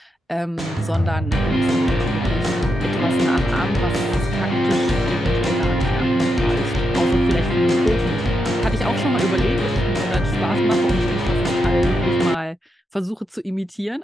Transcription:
0.58 snare
0.77 high tom
0.94 mid tom
1.31 G2 D3 G3 D4 G4 A#4, kick, crash
1.50 F3 C4 F4 C5
1.68 snare, crash
1.87 A#2 F3 A#3 D4 G4 A#4, kick
1.99 snare
2.06 C#3 G#3 C#4, crash
2.24 A#2 F3 A#3 F4 A#4, kick
2.44 snare, crash
2.61 G2 D3 D4 G4 A#4, kick
2.80 G2 D3 G3, crash
2.99 F3 C4 F4 C5
3.19 snare, crash
3.37 A#2 F3 A#3 D4 G4 A#4, kick
3.47 snare
3.56 C#3 G#3 C#4, crash
3.75 A#2 F3 A#3 F4 A#4, kick
3.94 snare, crash
4.10 G2 D3 D4 G4 A#4, kick
4.14 crash
4.32 G2 D3 G3, crash
4.50 F3 C4 F4 C5
4.70 snare, crash
4.88 A#2 F3 A#3 D4 G4 A#4, kick, crash
5.06 C#3 G#3 C#4, crash
5.24 A#2 F3 A#3 D4 G4 A#4, kick
5.43 F3 C4 F4 C5, snare, crash
5.63 C4 F4 C5, kick
5.80 G2 D3 G3 A#4, kick, crash
5.85 D4 G4
5.99 F3 C4 F4 C5
6.19 snare, crash
6.37 A#2 F3 A#3 D4 G4 A#4, kick
6.48 snare
6.56 C#3 G#3 C#4, crash
6.75 A#2 F3 A#3 D4 G4 A#4, kick
6.94 F3 C4 F4 C5, snare, crash
7.12 C4 F4 D5, kick
7.30 G2 D3 G3 D4 G4 A#4, kick, crash
7.49 F3 C4 F4 C5
7.68 snare, crash
7.87 A#2 F3 A#3 G4 A#4, kick
7.92 D4
7.98 snare
8.07 C#3 G#3 C#4, crash
8.17 snare
8.25 A#2 F3 A#3 F4 A#4, kick
8.45 snare, crash
8.62 G2 D3 D4 G4 A#4, kick, crash
8.81 G2 D3 G3, crash
8.97 C4 F4 C5
9.01 F3 C4 F4
9.18 snare, crash
9.37 A#2 F3 A#3 D4 G4 A#4, kick
9.58 C#3 G#3 C#4, crash
9.67 snare
9.75 A#2 F3 A#3 F4 A#4, kick
9.93 A#5, snare, crash
10.13 G2 D3 D4 G4 A#4 G5, kick
10.33 G2 D3 G3, crash
10.50 F3 C4 F4 C5
10.54 F4
10.71 snare, crash
10.87 A#2 F3 A#3 D4 G4 A#4, kick, crash
11.00 snare
11.08 C#3 G#3 C#4, crash
11.17 snare
11.24 A#2 F3 A#3 D4 G4 A#4, kick
11.44 F3 C4 F4 C5, snare, crash
11.64 C4 F4 C5, kick
11.82 G2 D3 G3 D4 G4 A#4, kick, crash
12.01 F3 C4 F4 C5
12.20 snare, crash

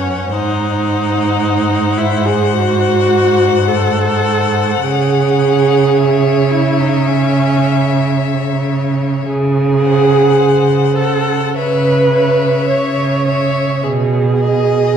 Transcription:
Already playing: F#2 C#4 C#5 F#5
0.33 G#2 D#4 C5 F#5
1.98 E4
2.25 G#4
2.54 F#4
3.68 A4
4.83 C#3 G#4 C#5
5.97 E5
6.51 E4
6.80 D#4
7.07 C#4
9.27 C#3 G#4
9.82 C5 F#5
10.39 C#3
10.95 A4 C5 F#5
11.55 C#3 B4 C#5 E5
12.14 C#5 E5
12.69 C#3 C#5
13.27 C#5 E5
13.84 B2 G#4
14.42 D#5

